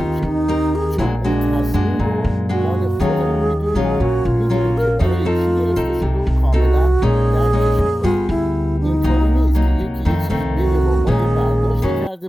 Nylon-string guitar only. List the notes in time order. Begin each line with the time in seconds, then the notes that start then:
Already playing: C4 G4 A#4
0.00 D#3
0.48 C4 G4 A#4
0.98 A#2 G#3 D4 F#4
1.24 G#3 D4 F#4
1.74 G#3 D4 F#4
2.00 A#2
2.49 G#3 D4 F#4
3.00 D#3 F#3 C#4 F4
3.75 F#3 C#4 F4
4.01 A#2
4.50 F#3 C#4 F4
4.99 F3 C4 D#4 A4
5.25 C4 D#4 A4
5.76 C4 D#4 A4
6.02 C3
6.52 C4 D#4 A4
7.02 A#2 G#3 C#4 D#4
7.53 G#3 C#4 D#4
8.03 G3 B3 G#4
9.04 C3 F#3 A#3 D#4
9.55 F#3 A#3 D#4
10.05 F2 D#3 A3 C4
10.30 D#3 A3 C4
11.07 A#2 D#3 G#3 C#4
11.82 D#3 G#3 C#4